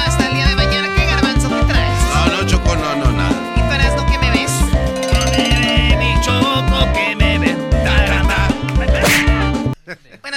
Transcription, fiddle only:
0, 0, Header, 1, 2, 480
1, 0, Start_track
1, 0, Tempo, 518583
1, 1621, Time_signature, 4, 2, 24, 8
1, 9010, End_track
2, 0, Start_track
2, 0, Title_t, "Fiddle"
2, 0, Program_c, 0, 110
2, 77, Note_on_c, 0, 65, 99
2, 433, Note_on_c, 0, 67, 97
2, 447, Note_off_c, 0, 65, 0
2, 541, Note_off_c, 0, 67, 0
2, 547, Note_on_c, 0, 67, 109
2, 1161, Note_on_c, 0, 62, 94
2, 1174, Note_off_c, 0, 67, 0
2, 1637, Note_on_c, 0, 65, 97
2, 1651, Note_off_c, 0, 62, 0
2, 2101, Note_on_c, 0, 67, 102
2, 2115, Note_off_c, 0, 65, 0
2, 2278, Note_off_c, 0, 67, 0
2, 2278, Note_on_c, 0, 67, 78
2, 2347, Note_on_c, 0, 65, 87
2, 2361, Note_off_c, 0, 67, 0
2, 2713, Note_on_c, 0, 62, 84
2, 2727, Note_off_c, 0, 65, 0
2, 2828, Note_off_c, 0, 62, 0
2, 2835, Note_on_c, 0, 62, 94
2, 3065, Note_on_c, 0, 65, 100
2, 3079, Note_off_c, 0, 62, 0
2, 3557, Note_on_c, 0, 64, 89
2, 3570, Note_off_c, 0, 65, 0
2, 3914, Note_on_c, 0, 65, 97
2, 3928, Note_off_c, 0, 64, 0
2, 4281, Note_on_c, 0, 62, 85
2, 4295, Note_off_c, 0, 65, 0
2, 4392, Note_on_c, 0, 60, 98
2, 4406, Note_off_c, 0, 62, 0
2, 4983, Note_on_c, 0, 62, 97
2, 4997, Note_off_c, 0, 60, 0
2, 5463, Note_on_c, 0, 64, 99
2, 5477, Note_off_c, 0, 62, 0
2, 5949, Note_on_c, 0, 65, 101
2, 5963, Note_off_c, 0, 64, 0
2, 6418, Note_off_c, 0, 65, 0
2, 6423, Note_on_c, 0, 64, 103
2, 6543, Note_on_c, 0, 62, 93
2, 6557, Note_off_c, 0, 64, 0
2, 6662, Note_off_c, 0, 62, 0
2, 6668, Note_on_c, 0, 62, 100
2, 6908, Note_on_c, 0, 60, 86
2, 6922, Note_off_c, 0, 62, 0
2, 7384, Note_on_c, 0, 62, 97
2, 7398, Note_off_c, 0, 60, 0
2, 7626, Note_on_c, 0, 64, 88
2, 7640, Note_off_c, 0, 62, 0
2, 7874, Note_on_c, 0, 62, 93
2, 7888, Note_off_c, 0, 64, 0
2, 8117, Note_on_c, 0, 60, 79
2, 8131, Note_off_c, 0, 62, 0
2, 8344, Note_off_c, 0, 60, 0
2, 8349, Note_on_c, 0, 62, 93
2, 9010, Note_off_c, 0, 62, 0
2, 9010, End_track
0, 0, End_of_file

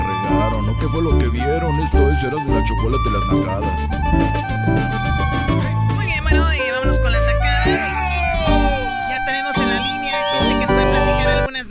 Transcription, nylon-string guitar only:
0, 0, Header, 1, 2, 480
1, 0, Start_track
1, 0, Key_signature, -2, "minor"
1, 0, Tempo, 545455
1, 1699, Time_signature, 4, 2, 24, 8
1, 7930, Tempo, 554017
1, 10052, End_track
2, 0, Start_track
2, 0, Title_t, "Nylon-string guitar"
2, 0, Program_c, 0, 24
2, 252, Note_on_c, 0, 50, 59
2, 255, Note_on_c, 0, 57, 75
2, 255, Note_on_c, 0, 62, 77
2, 257, Note_on_c, 0, 66, 68
2, 330, Note_off_c, 0, 50, 0
2, 331, Note_off_c, 0, 57, 0
2, 331, Note_off_c, 0, 62, 0
2, 333, Note_off_c, 0, 66, 0
2, 974, Note_on_c, 0, 50, 64
2, 977, Note_on_c, 0, 57, 66
2, 980, Note_on_c, 0, 66, 74
2, 981, Note_on_c, 0, 62, 71
2, 1053, Note_off_c, 0, 50, 0
2, 1054, Note_off_c, 0, 57, 0
2, 1056, Note_off_c, 0, 62, 0
2, 1056, Note_off_c, 0, 66, 0
2, 1695, Note_on_c, 0, 50, 65
2, 1699, Note_on_c, 0, 57, 70
2, 1701, Note_on_c, 0, 62, 76
2, 1707, Note_on_c, 0, 67, 73
2, 1777, Note_off_c, 0, 50, 0
2, 1779, Note_off_c, 0, 57, 0
2, 1780, Note_off_c, 0, 62, 0
2, 1783, Note_off_c, 0, 67, 0
2, 2180, Note_on_c, 0, 50, 63
2, 2185, Note_on_c, 0, 57, 61
2, 2186, Note_on_c, 0, 62, 66
2, 2187, Note_on_c, 0, 67, 71
2, 2261, Note_off_c, 0, 50, 0
2, 2263, Note_off_c, 0, 57, 0
2, 2264, Note_off_c, 0, 62, 0
2, 2265, Note_off_c, 0, 67, 0
2, 2909, Note_on_c, 0, 50, 68
2, 2911, Note_on_c, 0, 57, 67
2, 2916, Note_on_c, 0, 67, 81
2, 2919, Note_on_c, 0, 62, 67
2, 2988, Note_off_c, 0, 50, 0
2, 2988, Note_off_c, 0, 57, 0
2, 2991, Note_off_c, 0, 67, 0
2, 2992, Note_off_c, 0, 62, 0
2, 3630, Note_on_c, 0, 52, 72
2, 3633, Note_on_c, 0, 55, 63
2, 3635, Note_on_c, 0, 64, 68
2, 3636, Note_on_c, 0, 61, 82
2, 3707, Note_off_c, 0, 52, 0
2, 3708, Note_off_c, 0, 55, 0
2, 3710, Note_off_c, 0, 61, 0
2, 3710, Note_off_c, 0, 64, 0
2, 4106, Note_on_c, 0, 52, 63
2, 4108, Note_on_c, 0, 55, 65
2, 4112, Note_on_c, 0, 61, 59
2, 4114, Note_on_c, 0, 64, 75
2, 4185, Note_off_c, 0, 52, 0
2, 4186, Note_off_c, 0, 55, 0
2, 4188, Note_off_c, 0, 61, 0
2, 4189, Note_off_c, 0, 64, 0
2, 4824, Note_on_c, 0, 52, 68
2, 4829, Note_on_c, 0, 55, 72
2, 4832, Note_on_c, 0, 61, 74
2, 4833, Note_on_c, 0, 64, 73
2, 4903, Note_off_c, 0, 52, 0
2, 4905, Note_off_c, 0, 55, 0
2, 4907, Note_off_c, 0, 61, 0
2, 4907, Note_off_c, 0, 64, 0
2, 5548, Note_on_c, 0, 50, 69
2, 5554, Note_on_c, 0, 57, 70
2, 5556, Note_on_c, 0, 66, 71
2, 5557, Note_on_c, 0, 62, 77
2, 5623, Note_off_c, 0, 50, 0
2, 5626, Note_off_c, 0, 57, 0
2, 5627, Note_off_c, 0, 66, 0
2, 5628, Note_off_c, 0, 62, 0
2, 6019, Note_on_c, 0, 50, 62
2, 6024, Note_on_c, 0, 57, 65
2, 6024, Note_on_c, 0, 62, 63
2, 6028, Note_on_c, 0, 66, 69
2, 6096, Note_off_c, 0, 50, 0
2, 6098, Note_off_c, 0, 57, 0
2, 6098, Note_off_c, 0, 62, 0
2, 6100, Note_off_c, 0, 66, 0
2, 6732, Note_on_c, 0, 50, 68
2, 6734, Note_on_c, 0, 57, 75
2, 6740, Note_on_c, 0, 62, 74
2, 6743, Note_on_c, 0, 66, 77
2, 6811, Note_off_c, 0, 50, 0
2, 6812, Note_off_c, 0, 57, 0
2, 6815, Note_off_c, 0, 62, 0
2, 6816, Note_off_c, 0, 66, 0
2, 7456, Note_on_c, 0, 55, 72
2, 7457, Note_on_c, 0, 62, 73
2, 7460, Note_on_c, 0, 58, 75
2, 7608, Note_off_c, 0, 62, 0
2, 7609, Note_off_c, 0, 55, 0
2, 7611, Note_off_c, 0, 58, 0
2, 8408, Note_on_c, 0, 55, 73
2, 8412, Note_on_c, 0, 62, 76
2, 8413, Note_on_c, 0, 58, 77
2, 8563, Note_off_c, 0, 55, 0
2, 8564, Note_off_c, 0, 58, 0
2, 8565, Note_off_c, 0, 62, 0
2, 9133, Note_on_c, 0, 55, 61
2, 9134, Note_on_c, 0, 58, 69
2, 9140, Note_on_c, 0, 62, 61
2, 9288, Note_off_c, 0, 55, 0
2, 9288, Note_off_c, 0, 58, 0
2, 9289, Note_off_c, 0, 62, 0
2, 9370, Note_on_c, 0, 47, 63
2, 9375, Note_on_c, 0, 50, 71
2, 9383, Note_on_c, 0, 55, 72
2, 9383, Note_on_c, 0, 59, 79
2, 9388, Note_on_c, 0, 67, 78
2, 10052, Note_off_c, 0, 47, 0
2, 10052, Note_off_c, 0, 50, 0
2, 10052, Note_off_c, 0, 55, 0
2, 10052, Note_off_c, 0, 59, 0
2, 10052, Note_off_c, 0, 67, 0
2, 10052, End_track
0, 0, End_of_file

